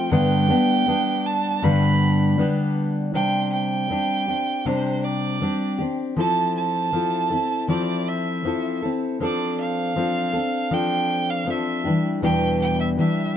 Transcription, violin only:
0.12 1.28 G5 loud
1.26 1.65 A5 medium
1.64 2.39 B5 loud
3.15 3.50 G5 loud
3.53 4.69 G5 loud
4.68 5.06 C5 medium
5.04 5.80 D5 medium
6.20 6.54 A5 loud
6.57 7.66 A5 loud
7.70 8.09 D5 medium
8.08 8.83 E5 medium
9.24 9.57 D5 medium
9.61 10.75 F5 loud
10.74 11.32 G5 loud
11.30 11.52 F5 medium
11.50 12.06 E5 medium
12.24 12.59 G5 loud
12.62 12.79 G5 medium
12.80 12.89 E5 medium
13.00 13.37 E5 medium

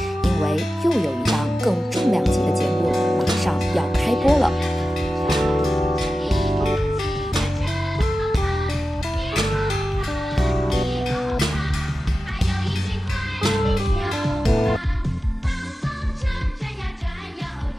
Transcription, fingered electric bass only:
0.00 0.21 F#2 medium
0.24 1.22 G2 medium
1.25 2.23 A2 medium
2.26 3.24 G2 medium
3.27 4.25 F#2 medium
4.28 5.27 E2 medium
5.29 6.28 D2 medium
6.31 7.30 G1 medium
7.32 8.31 F#1 medium
8.35 9.33 E1 medium
9.36 10.35 G1 medium
10.38 11.37 B1 medium
11.39 12.38 D2 medium
12.41 13.40 F#2 medium
13.43 14.42 G2 medium
14.45 14.76 A2 medium

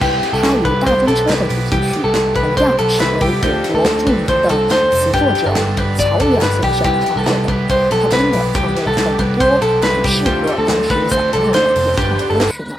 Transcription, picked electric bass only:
0.01 0.19 C2 loud
0.33 0.42 C2 medium
0.44 0.61 C2 loud
0.65 0.83 C2 medium
0.86 1.04 C2 loud
1.08 1.25 B1 medium
1.29 1.47 C2 loud
1.50 1.68 B1 loud
1.72 1.90 C2 loud
2.04 2.13 C2 medium
2.15 2.32 C2 loud
2.36 2.53 C2 medium
2.57 2.75 C2 loud
2.79 2.97 B1 medium
3.00 3.18 C2 loud
3.21 3.39 C2 medium
3.43 3.60 D2 loud
3.74 3.83 D2 medium
3.85 4.03 D2 loud
4.07 4.24 D2 medium
4.28 4.46 D2 loud
4.49 4.67 C2 medium
4.71 4.88 D2 loud
4.92 5.10 F1 medium
5.14 5.31 G1 loud
5.46 5.54 G1 medium
5.56 5.74 G1 loud
5.77 5.95 G1 medium
5.99 6.16 G1 medium
6.20 6.38 F1 medium
6.42 6.59 G1 loud
6.63 6.81 B1 loud
6.84 7.02 C2 loud
7.16 7.25 C2 medium
7.28 7.45 C2 loud
7.48 7.66 C2 medium
7.70 7.87 C2 loud
7.91 8.09 B1 medium
8.12 8.30 C2 loud
8.34 8.51 B1 medium
8.55 8.72 C2 loud
8.86 8.96 C2 medium
8.97 9.15 C2 loud
9.19 9.37 C2 medium
9.40 9.58 C2 loud
9.62 9.79 B1 medium
9.83 10.01 C2 loud
10.04 10.22 C2 medium
10.26 10.44 D2 loud
10.58 10.67 D2 medium
10.69 10.87 D2 loud
10.90 11.08 D2 loud
11.12 11.29 D2 loud
11.34 11.51 C2 medium
11.55 11.73 D2 loud
11.76 11.94 F1 medium
11.97 12.15 G1 loud
12.30 12.39 G1 medium
12.40 12.51 G1 medium

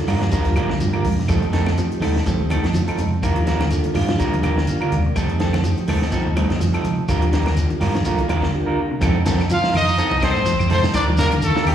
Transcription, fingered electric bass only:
0.08 0.27 G2 medium
0.45 0.54 D#2 medium
0.56 0.78 A2 medium
0.80 1.02 G2 medium
1.05 1.27 F2 medium
1.28 1.78 F2 medium
1.91 muted fingered electric bass stroke soft
2.00 2.20 D#2 medium
2.39 2.59 D#2 medium
2.64 2.83 F2 medium
2.88 muted fingered electric bass stroke soft
2.99 3.18 F2 medium
3.23 3.81 D#2 medium
3.95 4.14 G2 medium
4.33 4.41 D#2 medium
4.44 4.63 D#2 loud
4.82 muted fingered electric bass stroke soft
4.91 5.11 D#2 medium
5.16 5.65 F2 medium
5.77 muted fingered electric bass stroke soft
5.89 6.08 D#2 medium
6.25 6.45 D#2 medium
6.50 6.69 F2 medium
6.74 muted fingered electric bass stroke soft
6.84 7.03 F3 medium
7.08 7.66 D#2 medium
7.81 8.00 G2 medium
8.05 muted fingered electric bass stroke soft
8.18 8.27 D#2 medium
8.29 8.40 D#2 medium
9.01 9.40 F2 loud
9.50 9.60 F3 loud
9.73 9.93 F2 loud
10.11 10.20 C2 medium
10.36 10.55 A2 medium
10.59 10.78 F2 medium
10.94 11.32 D#2 medium
11.42 11.53 D#3 loud
11.65 11.74 D#2 medium

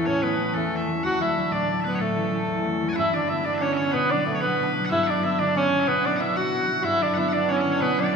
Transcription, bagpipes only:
0.06 0.22 C#5 medium
0.22 0.54 B4 medium
0.54 0.76 A4 medium
0.76 1.04 E5 medium
1.04 1.21 F#5 medium
1.21 1.52 E5 medium
1.52 1.80 D5 medium
1.80 1.95 B4 medium
1.80 1.84 E5 medium
1.95 1.99 C#5 medium
1.99 2.89 A4 medium
2.89 2.93 G#5 medium
2.93 3.14 E5 medium
2.93 2.96 F#5 medium
3.14 3.28 D5 medium
3.28 3.45 E5 medium
3.45 3.54 D5 medium
3.54 3.58 E5 medium
3.58 3.62 B4 medium
3.58 3.73 C#5 medium
3.73 3.92 C#5 medium
3.73 3.77 E5 medium
3.92 4.10 B4 medium
4.10 4.35 D5 medium
4.35 4.41 C#5 medium
4.41 4.85 B4 medium
4.85 4.90 F#5 medium
4.90 5.03 E5 medium
5.03 5.23 D5 medium
5.03 5.07 F#5 medium
5.23 5.39 E5 medium
5.39 5.57 D5 medium
5.57 5.80 C#5 medium
5.80 5.87 C#5 medium
5.80 5.83 E5 medium
5.87 6.05 B4 medium
6.05 6.16 D5 medium
6.16 6.20 F#5 medium
6.20 6.36 E5 medium
6.36 6.83 F#5 medium
6.83 7.02 E5 medium
7.02 7.14 D5 medium
7.14 7.29 E5 medium
7.14 7.17 F#5 medium
7.29 7.33 F#5 medium
7.33 7.49 D5 medium
7.49 7.57 C#5 medium
7.57 7.71 C#5 medium
7.57 7.60 E5 medium
7.71 7.81 C#5 medium
7.81 7.99 B4 medium
7.99 8.14 D5 medium

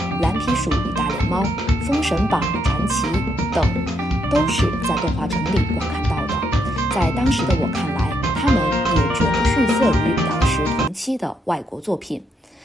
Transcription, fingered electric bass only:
0.00 0.17 F2 medium
0.23 0.45 D2 medium
0.47 0.69 C2 medium
0.72 1.09 A#1 medium
1.20 1.49 A#1 medium
1.57 1.66 A#2 medium
1.69 1.87 D#2 medium
1.92 2.21 D#2 medium
2.30 2.49 A#1 medium
2.66 3.03 C2 medium
3.14 3.43 C2 medium
3.51 3.60 D#2 medium
3.63 3.81 F2 medium
3.86 4.15 F2 medium
4.24 4.43 C2 medium
4.59 4.97 A#1 medium
5.08 5.37 A#1 medium
5.44 5.53 D2 medium
5.57 5.75 D#2 medium
5.80 6.09 D#2 medium
6.17 6.36 C#2 medium
6.53 6.91 C2 medium
7.02 7.31 C2 medium
7.39 7.48 C3 medium
7.51 7.69 F2 medium
7.75 8.04 F2 medium
8.13 8.31 C2 medium
8.48 8.77 A#1 medium
8.85 8.94 A#1 medium
9.09 9.18 A#2 medium
9.20 9.39 A#1 loud
9.45 9.55 D#2 medium
9.57 9.66 D#2 medium
9.82 10.01 D2 medium
10.41 10.70 C2 medium
10.78 10.87 C2 medium

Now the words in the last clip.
《蓝皮鼠与大脸猫》《封神榜传奇》等，都是在动画城里观看到的。在当时的我看来，他们也绝不逊色于当时同期的外国作品。